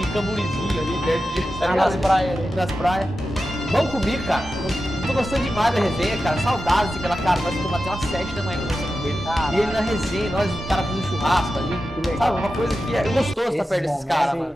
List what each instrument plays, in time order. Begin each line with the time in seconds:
0.03 fingered electric bass A#1, clean electric guitar A#2 F3 A#3, lead electric guitar F5, kick, floor tom
0.35 clean electric guitar A#2 F3, lead electric guitar C5, mid tom
0.53 fingered electric bass A#2, floor tom
0.69 clean electric guitar A#2 F3, kick
0.87 floor tom
1.03 fingered electric bass A#1, clean electric guitar A#2 F3 A#3
1.36 fingered electric bass F1, clean electric guitar F3, kick, floor tom
1.69 clean electric guitar A#2 F3 A#3
1.87 fingered electric bass A#1, floor tom
2.03 kick, snare
2.19 floor tom
2.36 fingered electric bass A1, clean electric guitar A#2 F3, mid tom
2.52 mid tom
2.69 clean electric guitar D2 A2 D3, fingered electric bass D2, kick, floor tom
3.02 clean electric guitar D2, mid tom
3.19 fingered electric bass D2, floor tom
3.36 clean electric guitar D2 A2 D3, lead electric guitar F5, kick, snare
3.54 floor tom
3.69 fingered electric bass A1, clean electric guitar D2 A2, lead electric guitar F5, mid tom
4.03 fingered electric bass D2, clean electric guitar D2 A2, kick, floor tom
4.37 clean electric guitar D2 A2 D3, lead electric guitar G5
4.52 fingered electric bass C2, floor tom
4.69 clean electric guitar A2, lead electric guitar F5, kick, snare
4.86 floor tom
5.03 fingered electric bass A#1, clean electric guitar A#2 F3 A#3, lead electric guitar E5, mid tom
5.35 fingered electric bass A#1, clean electric guitar A#2 F3 A#3, lead electric guitar D5, kick, floor tom
5.69 clean electric guitar F3, mid tom
5.86 fingered electric bass A#2, floor tom
6.03 clean electric guitar A#2 F3, lead electric guitar F5, kick, snare
6.19 floor tom
6.36 fingered electric bass A#1, clean electric guitar A#2 F3 A#3, lead electric guitar F5, mid tom
6.69 fingered electric bass F1, clean electric guitar F3, kick, floor tom
7.03 clean electric guitar A#2 F3 A#3, lead electric guitar E5
7.18 fingered electric bass A#1, floor tom
7.36 clean electric guitar A#2 F3, lead electric guitar C5, kick, snare
7.52 floor tom
7.68 fingered electric bass C#2, clean electric guitar A#2 F3, mid tom
8.02 fingered electric bass D2, clean electric guitar D2 A2 D3, lead electric guitar F5, kick, floor tom
8.36 clean electric guitar D2 A2, mid tom
8.53 fingered electric bass D2, floor tom
8.70 clean electric guitar D2 A2 D3, lead electric guitar D5, kick, snare
8.88 floor tom
9.03 fingered electric bass A1, clean electric guitar D2 A2, mid tom
9.37 fingered electric bass D2, clean electric guitar D2 A2, lead electric guitar F5, kick, floor tom
9.70 clean electric guitar D2 A2 D3
9.87 fingered electric bass F1, floor tom
10.03 clean electric guitar D2 A2, kick, snare
10.21 floor tom
10.36 fingered electric bass A#1, clean electric guitar A#2 F3 A#3, lead electric guitar D5, mid tom
10.70 fingered electric bass A#1, clean electric guitar A#2 F3 A#3, kick, floor tom
11.04 clean electric guitar A#2 F3, mid tom
11.20 fingered electric bass A#2, floor tom
11.37 clean electric guitar A#2 F3, kick
11.55 floor tom
11.71 fingered electric bass A#1, clean electric guitar A#2 F3 A#3
12.04 fingered electric bass F1, clean electric guitar A#2 F3, kick, floor tom
12.37 clean electric guitar A#2 F3 A#3
12.54 fingered electric bass A#1, floor tom
12.70 clean electric guitar A#2, kick, snare
12.87 fingered electric bass A#1, floor tom
13.04 fingered electric bass A1, clean electric guitar A#2 F3, lead electric guitar C4 C5, mid tom
13.19 fingered electric bass G1, lead electric guitar D4 D5, mid tom